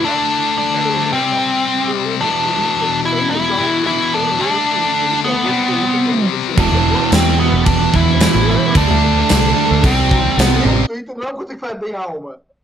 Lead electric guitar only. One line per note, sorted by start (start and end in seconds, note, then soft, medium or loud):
0.05 0.57 D4 loud
0.58 1.09 D4 loud
1.13 1.90 C4 medium
2.21 2.99 D4 loud
3.05 3.29 E4 loud
3.31 3.86 E4 loud
3.87 4.14 E4 loud
4.14 4.41 D4 medium
4.42 5.18 D4 loud
5.24 6.27 B3 medium
6.60 7.09 D4 loud
7.15 7.40 C4 loud
7.40 7.65 B3 medium
7.66 7.94 D4 loud
7.96 8.21 E4 loud
8.22 8.49 E4 loud
8.51 8.75 E4 loud
8.77 9.29 D4 loud
9.30 9.86 D4 loud
9.86 10.39 C4 medium
10.39 10.63 B3 medium